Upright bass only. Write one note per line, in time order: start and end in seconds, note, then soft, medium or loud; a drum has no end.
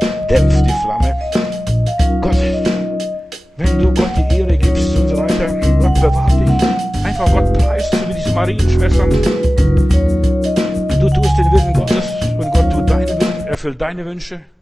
0.21 muted upright bass stroke soft
0.35 0.64 C#2 loud
1.67 1.84 A#1 medium
4.63 4.93 D#2 medium
5.48 muted upright bass stroke soft
5.62 5.92 C#2 medium
5.95 6.57 C2 medium
6.94 7.11 G1 medium
7.27 7.57 F1 loud
8.12 muted upright bass stroke soft
8.26 8.56 G#1 medium
8.59 9.21 E1 loud
9.58 9.75 F#1 medium
9.91 10.20 D#2 medium
10.76 muted upright bass stroke soft
10.90 11.71 C#2 medium
11.75 11.87 B1 medium
12.21 12.39 A#1 medium
12.55 12.84 D#2 medium
13.40 muted upright bass stroke soft